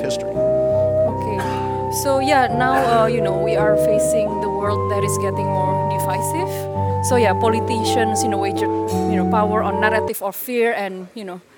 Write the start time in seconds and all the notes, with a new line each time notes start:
Already playing: A#1 D4 D5
0.00 G4 A#4
0.35 C2 D#5
0.70 G2
1.07 C4 G4 A#5
1.43 C4 G4 A5
1.79 C4
2.15 C4 G4 G5
2.49 D2 F5
2.85 B3
3.18 F4 B4 E5
3.55 D#2 D#5
3.93 C4
4.27 G4 D#5 A#5
4.63 G2 C6
4.99 D3
5.32 D4 G4 A#5
5.36 D5
5.67 D4 G4 D5
6.03 D4
6.38 D4 G4 D5
6.75 G2 A5
7.10 G3
7.46 E4 A4 C#5
7.83 E4 A4 C#5 G5
8.20 E4
8.55 E4 A4 C#5
8.90 F#2 F#5
9.27 F#4
9.68 A4 D5 A#5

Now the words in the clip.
history. Okay. So yeah, now uh, you know we are facing the world that is getting more divisive. So yeah, politicians you know wager you know power on narrative of fear and you know